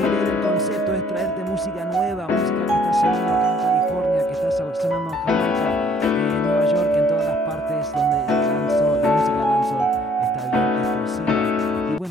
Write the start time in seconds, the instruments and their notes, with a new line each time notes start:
0.03 grand piano G#3 C#4 D#4 E4 B4
0.44 vibraphone D#5
1.19 vibraphone E5
1.94 vibraphone F#5
2.29 grand piano G#3 B3 C#4 E4 F#4, vibraphone E5
2.69 vibraphone G#5
3.03 grand piano A3 C#4 E4 G4 B4, vibraphone F#5
3.44 vibraphone F#5
3.82 vibraphone C#5
4.91 grand piano B5
5.13 grand piano A5
5.27 grand piano A3 B3 E4 G4 B4 F#5
5.34 grand piano C#4
5.50 grand piano G5
5.66 grand piano E5
6.02 grand piano A3 D4 E4 F#4 B4
6.44 vibraphone D5
7.19 vibraphone E5
7.94 vibraphone F#5
8.28 grand piano A3 D4 E4 F#4 B4, vibraphone E5
8.68 vibraphone D5
9.03 grand piano A3 C#4 E4 F#4 A4, vibraphone A5
9.42 vibraphone G#5
9.80 vibraphone F#5
10.53 grand piano A3 C#4 D#4 F#4 B4
11.27 grand piano A3 C#4 D#4 F#4 A4